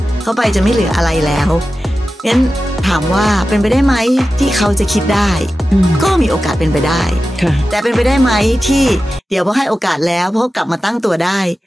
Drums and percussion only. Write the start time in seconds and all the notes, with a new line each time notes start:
0.09 closed hi-hat, tambourine
0.21 open hi-hat, tambourine, high woodblock
0.32 closed hi-hat, tambourine, high woodblock
0.44 kick, clap, closed hi-hat, tambourine
0.56 closed hi-hat, tambourine
0.67 open hi-hat, tambourine
0.79 closed hi-hat, tambourine
0.91 kick, closed hi-hat, tambourine
1.02 closed hi-hat, tambourine
1.14 open hi-hat, tambourine
1.26 closed hi-hat, tambourine
1.38 kick, clap, closed hi-hat, tambourine
1.49 closed hi-hat, high woodblock
1.61 open hi-hat, tambourine
1.73 closed hi-hat, tambourine
1.85 kick, closed hi-hat, tambourine
1.96 closed hi-hat, tambourine
2.08 open hi-hat, tambourine, high woodblock
2.20 closed hi-hat, tambourine, high woodblock
2.31 kick, clap, closed hi-hat, tambourine
2.43 closed hi-hat, tambourine
2.55 open hi-hat, tambourine
2.67 closed hi-hat, tambourine
2.78 kick, closed hi-hat, tambourine
2.90 closed hi-hat, tambourine
3.02 open hi-hat, tambourine
3.14 closed hi-hat, tambourine
3.25 kick, clap, closed hi-hat, tambourine
3.37 closed hi-hat, high woodblock
3.49 open hi-hat, tambourine
3.61 closed hi-hat, tambourine
3.72 kick, closed hi-hat, tambourine
3.84 closed hi-hat, tambourine
3.96 open hi-hat, tambourine, high woodblock
4.07 closed hi-hat, tambourine, high woodblock
4.19 kick, clap, closed hi-hat, tambourine
4.31 closed hi-hat, tambourine
4.42 open hi-hat, tambourine
4.54 closed hi-hat, tambourine
4.66 kick, closed hi-hat, tambourine
4.78 closed hi-hat, tambourine
4.89 open hi-hat, tambourine
5.01 closed hi-hat, tambourine
5.13 kick, clap, closed hi-hat, tambourine
5.24 closed hi-hat, tambourine, high woodblock
5.36 open hi-hat, tambourine
5.48 closed hi-hat, tambourine
5.60 kick, closed hi-hat, tambourine
5.71 closed hi-hat, tambourine
5.83 open hi-hat, tambourine, high woodblock
5.95 closed hi-hat, tambourine, high woodblock
6.06 kick, clap, closed hi-hat, tambourine
6.18 closed hi-hat, tambourine
6.30 open hi-hat, tambourine
6.42 closed hi-hat, tambourine
6.53 kick, closed hi-hat, tambourine
6.65 closed hi-hat, tambourine
6.77 open hi-hat, tambourine
6.88 closed hi-hat, tambourine
7.00 kick, clap, closed hi-hat, tambourine
7.12 closed hi-hat, high woodblock
7.24 open hi-hat, tambourine
7.35 closed hi-hat, tambourine
7.47 kick, closed hi-hat, tambourine
7.59 closed hi-hat, tambourine
7.71 open hi-hat, tambourine, high woodblock
7.82 closed hi-hat, tambourine, high woodblock
7.94 kick, clap, closed hi-hat, tambourine
8.06 closed hi-hat, tambourine
8.17 open hi-hat, tambourine
8.29 closed hi-hat, tambourine
8.41 kick, closed hi-hat, tambourine
8.53 closed hi-hat, tambourine
8.64 open hi-hat, tambourine
8.76 closed hi-hat, tambourine
8.88 kick, clap, closed hi-hat, tambourine
8.99 closed hi-hat, high woodblock
9.11 open hi-hat, tambourine